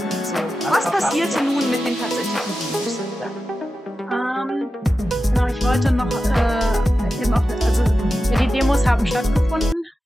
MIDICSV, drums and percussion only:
0, 0, Header, 1, 2, 480
1, 0, Start_track
1, 0, Tempo, 500000
1, 826, Time_signature, 4, 2, 24, 8
1, 9334, End_track
2, 0, Start_track
2, 0, Title_t, "Drums"
2, 106, Note_on_c, 9, 46, 103
2, 202, Note_off_c, 9, 46, 0
2, 230, Note_on_c, 9, 82, 66
2, 326, Note_off_c, 9, 82, 0
2, 344, Note_on_c, 9, 36, 123
2, 345, Note_on_c, 9, 39, 107
2, 345, Note_on_c, 9, 82, 56
2, 440, Note_off_c, 9, 36, 0
2, 441, Note_off_c, 9, 39, 0
2, 441, Note_off_c, 9, 82, 0
2, 470, Note_on_c, 9, 82, 33
2, 566, Note_off_c, 9, 82, 0
2, 585, Note_on_c, 9, 46, 97
2, 681, Note_off_c, 9, 46, 0
2, 709, Note_on_c, 9, 82, 66
2, 805, Note_off_c, 9, 82, 0
2, 824, Note_on_c, 9, 36, 122
2, 825, Note_on_c, 9, 82, 55
2, 920, Note_off_c, 9, 36, 0
2, 921, Note_off_c, 9, 82, 0
2, 950, Note_on_c, 9, 45, 78
2, 950, Note_on_c, 9, 82, 33
2, 1046, Note_off_c, 9, 45, 0
2, 1046, Note_off_c, 9, 82, 0
2, 1065, Note_on_c, 9, 46, 105
2, 1161, Note_off_c, 9, 46, 0
2, 1190, Note_on_c, 9, 82, 63
2, 1286, Note_off_c, 9, 82, 0
2, 1304, Note_on_c, 9, 36, 123
2, 1305, Note_on_c, 9, 39, 108
2, 1305, Note_on_c, 9, 82, 52
2, 1400, Note_off_c, 9, 36, 0
2, 1401, Note_off_c, 9, 39, 0
2, 1401, Note_off_c, 9, 82, 0
2, 1430, Note_on_c, 9, 82, 31
2, 1526, Note_off_c, 9, 82, 0
2, 1544, Note_on_c, 9, 46, 97
2, 1640, Note_off_c, 9, 46, 0
2, 1669, Note_on_c, 9, 82, 64
2, 1765, Note_off_c, 9, 82, 0
2, 1784, Note_on_c, 9, 36, 122
2, 1784, Note_on_c, 9, 82, 56
2, 1880, Note_off_c, 9, 36, 0
2, 1880, Note_off_c, 9, 82, 0
2, 1908, Note_on_c, 9, 45, 78
2, 1908, Note_on_c, 9, 82, 32
2, 2004, Note_off_c, 9, 45, 0
2, 2004, Note_off_c, 9, 82, 0
2, 2024, Note_on_c, 9, 46, 110
2, 2120, Note_off_c, 9, 46, 0
2, 2148, Note_on_c, 9, 82, 63
2, 2244, Note_off_c, 9, 82, 0
2, 2264, Note_on_c, 9, 36, 127
2, 2264, Note_on_c, 9, 39, 108
2, 2264, Note_on_c, 9, 82, 55
2, 2360, Note_off_c, 9, 36, 0
2, 2360, Note_off_c, 9, 39, 0
2, 2360, Note_off_c, 9, 82, 0
2, 2389, Note_on_c, 9, 82, 32
2, 2485, Note_off_c, 9, 82, 0
2, 2504, Note_on_c, 9, 46, 99
2, 2600, Note_off_c, 9, 46, 0
2, 2629, Note_on_c, 9, 82, 65
2, 2725, Note_off_c, 9, 82, 0
2, 4664, Note_on_c, 9, 36, 119
2, 4665, Note_on_c, 9, 82, 58
2, 4760, Note_off_c, 9, 36, 0
2, 4761, Note_off_c, 9, 82, 0
2, 4789, Note_on_c, 9, 45, 77
2, 4789, Note_on_c, 9, 82, 37
2, 4885, Note_off_c, 9, 45, 0
2, 4885, Note_off_c, 9, 82, 0
2, 4904, Note_on_c, 9, 46, 102
2, 5000, Note_off_c, 9, 46, 0
2, 5029, Note_on_c, 9, 82, 70
2, 5125, Note_off_c, 9, 82, 0
2, 5144, Note_on_c, 9, 36, 121
2, 5144, Note_on_c, 9, 82, 59
2, 5240, Note_off_c, 9, 36, 0
2, 5240, Note_off_c, 9, 82, 0
2, 5269, Note_on_c, 9, 82, 34
2, 5365, Note_off_c, 9, 82, 0
2, 5384, Note_on_c, 9, 46, 98
2, 5480, Note_off_c, 9, 46, 0
2, 5509, Note_on_c, 9, 82, 70
2, 5605, Note_off_c, 9, 82, 0
2, 5625, Note_on_c, 9, 36, 124
2, 5625, Note_on_c, 9, 82, 58
2, 5721, Note_off_c, 9, 36, 0
2, 5721, Note_off_c, 9, 82, 0
2, 5750, Note_on_c, 9, 45, 73
2, 5750, Note_on_c, 9, 82, 35
2, 5846, Note_off_c, 9, 45, 0
2, 5846, Note_off_c, 9, 82, 0
2, 5865, Note_on_c, 9, 46, 105
2, 5961, Note_off_c, 9, 46, 0
2, 5990, Note_on_c, 9, 82, 70
2, 6086, Note_off_c, 9, 82, 0
2, 6105, Note_on_c, 9, 36, 122
2, 6105, Note_on_c, 9, 39, 126
2, 6105, Note_on_c, 9, 82, 57
2, 6201, Note_off_c, 9, 36, 0
2, 6201, Note_off_c, 9, 39, 0
2, 6201, Note_off_c, 9, 82, 0
2, 6230, Note_on_c, 9, 82, 36
2, 6326, Note_off_c, 9, 82, 0
2, 6346, Note_on_c, 9, 46, 91
2, 6442, Note_off_c, 9, 46, 0
2, 6470, Note_on_c, 9, 82, 72
2, 6566, Note_off_c, 9, 82, 0
2, 6585, Note_on_c, 9, 36, 124
2, 6585, Note_on_c, 9, 82, 58
2, 6681, Note_off_c, 9, 36, 0
2, 6681, Note_off_c, 9, 82, 0
2, 6710, Note_on_c, 9, 45, 76
2, 6710, Note_on_c, 9, 82, 35
2, 6806, Note_off_c, 9, 45, 0
2, 6806, Note_off_c, 9, 82, 0
2, 6825, Note_on_c, 9, 46, 104
2, 6921, Note_off_c, 9, 46, 0
2, 6950, Note_on_c, 9, 82, 70
2, 7046, Note_off_c, 9, 82, 0
2, 7065, Note_on_c, 9, 36, 122
2, 7065, Note_on_c, 9, 82, 56
2, 7161, Note_off_c, 9, 36, 0
2, 7161, Note_off_c, 9, 82, 0
2, 7190, Note_on_c, 9, 82, 33
2, 7286, Note_off_c, 9, 82, 0
2, 7305, Note_on_c, 9, 46, 98
2, 7401, Note_off_c, 9, 46, 0
2, 7430, Note_on_c, 9, 82, 68
2, 7526, Note_off_c, 9, 82, 0
2, 7545, Note_on_c, 9, 36, 122
2, 7545, Note_on_c, 9, 82, 56
2, 7641, Note_off_c, 9, 36, 0
2, 7641, Note_off_c, 9, 82, 0
2, 7670, Note_on_c, 9, 45, 75
2, 7670, Note_on_c, 9, 82, 33
2, 7766, Note_off_c, 9, 45, 0
2, 7766, Note_off_c, 9, 82, 0
2, 7785, Note_on_c, 9, 46, 112
2, 7881, Note_off_c, 9, 46, 0
2, 7910, Note_on_c, 9, 82, 67
2, 8006, Note_off_c, 9, 82, 0
2, 8025, Note_on_c, 9, 36, 122
2, 8025, Note_on_c, 9, 39, 127
2, 8025, Note_on_c, 9, 82, 57
2, 8121, Note_off_c, 9, 36, 0
2, 8121, Note_off_c, 9, 39, 0
2, 8121, Note_off_c, 9, 82, 0
2, 8150, Note_on_c, 9, 82, 35
2, 8246, Note_off_c, 9, 82, 0
2, 8265, Note_on_c, 9, 46, 101
2, 8361, Note_off_c, 9, 46, 0
2, 8390, Note_on_c, 9, 82, 69
2, 8486, Note_off_c, 9, 82, 0
2, 8505, Note_on_c, 9, 36, 126
2, 8506, Note_on_c, 9, 82, 56
2, 8601, Note_off_c, 9, 36, 0
2, 8602, Note_off_c, 9, 82, 0
2, 8630, Note_on_c, 9, 45, 81
2, 8630, Note_on_c, 9, 82, 34
2, 8726, Note_off_c, 9, 45, 0
2, 8726, Note_off_c, 9, 82, 0
2, 8745, Note_on_c, 9, 46, 109
2, 8841, Note_off_c, 9, 46, 0
2, 8869, Note_on_c, 9, 82, 67
2, 8965, Note_off_c, 9, 82, 0
2, 8984, Note_on_c, 9, 82, 54
2, 8985, Note_on_c, 9, 36, 127
2, 9080, Note_off_c, 9, 82, 0
2, 9081, Note_off_c, 9, 36, 0
2, 9110, Note_on_c, 9, 82, 31
2, 9206, Note_off_c, 9, 82, 0
2, 9225, Note_on_c, 9, 46, 101
2, 9321, Note_off_c, 9, 46, 0
2, 9334, End_track
0, 0, End_of_file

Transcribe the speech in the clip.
So. Man Was passierte nun viel. mit den tatsächlichen Demos? Ähm, genau, ich wollte noch äh, eben auch, also ja, die Demos haben stattgefunden.